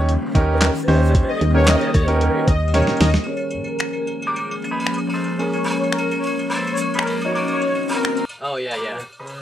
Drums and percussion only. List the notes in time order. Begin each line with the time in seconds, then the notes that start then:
0.09 closed hi-hat
0.35 kick, closed hi-hat
0.62 snare, clap, closed hi-hat
0.88 open hi-hat
1.15 kick, closed hi-hat
1.41 closed hi-hat
1.68 snare, clap, closed hi-hat
1.81 closed hi-hat
1.94 kick, closed hi-hat
2.08 closed hi-hat
2.21 closed hi-hat
2.48 kick, closed hi-hat
2.74 snare, closed hi-hat
2.87 snare
3.01 snare, open hi-hat
3.14 snare
3.80 finger snap
4.87 finger snap
5.92 finger snap
6.99 finger snap
8.05 finger snap